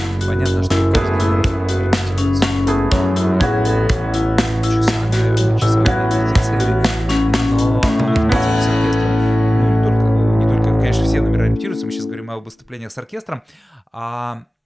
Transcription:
Already playing: F#1 A3 B3 E4 G#4
0.21 F#4, closed hi-hat
0.46 closed hi-hat
0.70 F#1 E4, snare, closed hi-hat
0.93 F#1 A3 B3 E4 F#4 G#4, kick, closed hi-hat
1.20 E4, closed hi-hat
1.44 F#1, kick, closed hi-hat
1.69 F#4, closed hi-hat
1.93 snare, closed hi-hat
2.18 C#4, closed hi-hat
2.42 C#4, snare, closed hi-hat
2.66 A3 B3 E4 G#4, closed hi-hat
2.91 F#2 C#4, kick, snare, closed hi-hat
3.16 E4, closed hi-hat
3.40 A1 B3 C#4 E4 F#4 G#4, kick, closed hi-hat
3.65 A4, closed hi-hat
3.89 A1, kick, closed hi-hat
4.14 E4, closed hi-hat
4.38 snare, closed hi-hat
4.63 E4, closed hi-hat
4.88 snare, closed hi-hat
5.12 F#4, snare, closed hi-hat
5.37 closed hi-hat
5.61 A1 E4, closed hi-hat
5.85 A1 B3 C#4 E4 F#4, kick, closed hi-hat
6.11 E4, closed hi-hat
6.35 A1, kick, snare, closed hi-hat
6.60 F#4, closed hi-hat
6.84 snare, closed hi-hat
7.09 C#4, snare, closed hi-hat
7.34 C#4, snare, closed hi-hat
7.58 closed hi-hat
7.83 A2 C#4, kick, snare
8.00 mid tom
8.08 E4
8.16 floor tom
8.29 A1 A3 B3 C#4, kick, crash
8.33 C#4 E4 F#4
8.40 E4 A4

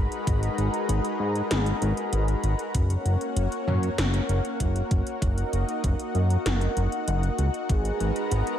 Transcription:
Already playing: G#3 D#4 F#4 A#4 B4
0.12 closed hi-hat
0.27 G#1, kick, closed hi-hat
0.43 closed hi-hat
0.58 G#1, closed hi-hat
0.74 closed hi-hat
0.89 G#1, closed hi-hat
1.05 closed hi-hat
1.20 G#2
1.35 closed hi-hat
1.51 G#1, snare, closed hi-hat
1.66 closed hi-hat
1.82 G#1, closed hi-hat
1.97 closed hi-hat
2.13 G#1, closed hi-hat
2.28 closed hi-hat
2.44 G#1, closed hi-hat
2.59 closed hi-hat
2.74 F#1 A#3 C#4 F#4, kick, closed hi-hat
2.90 closed hi-hat
3.05 F#1, closed hi-hat
3.21 closed hi-hat
3.36 F#1, closed hi-hat
3.52 closed hi-hat
3.67 F#2, mid tom
3.83 closed hi-hat
3.98 F#1, snare, closed hi-hat
4.14 closed hi-hat
4.29 F#1, closed hi-hat
4.45 closed hi-hat
4.60 F#1, kick, closed hi-hat
4.76 closed hi-hat
4.91 F#1, kick, closed hi-hat
5.07 closed hi-hat
5.22 F#1 D#4, kick, closed hi-hat
5.38 closed hi-hat
5.53 F#1, closed hi-hat
5.69 closed hi-hat
5.84 F#1, kick, closed hi-hat
5.99 closed hi-hat
6.15 F#2, closed hi-hat
6.30 closed hi-hat
6.46 F#1, snare, closed hi-hat
6.61 closed hi-hat
6.77 F#1, closed hi-hat
6.92 closed hi-hat
7.08 F#1, closed hi-hat
7.23 closed hi-hat
7.38 C#2, closed hi-hat
7.54 closed hi-hat
7.69 G#1 G#3 B3 G#4 A#4, kick, closed hi-hat
7.85 closed hi-hat
8.00 G#1, closed hi-hat
8.16 closed hi-hat
8.31 G#1, closed hi-hat
8.47 closed hi-hat

